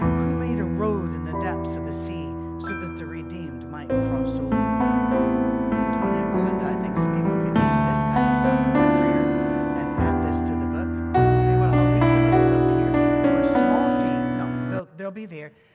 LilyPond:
\new Staff \with { instrumentName = "Grand piano" } { \time 3/4 \key e \phrygian \tempo 4 = 49 << { e2 <e''' g''' d''''>4 | c'8 a16 b16 c'8 a16 g16 fis8 e16 g16 | a8 b16 c'16 d'4. r8 | \key b \mixolydian fis'8 d'16 e'16 fis'8 d'16 cis'16 b4 | } \\ { e,4 <e' g' d'' b''>2 | a,,4 <e' g' c'' b''>2 | d,4 <e' f' c'' a''>4 <e, e' g' b' g''>4 | b,,4 <d' gis' b' fis''>2 | } >> }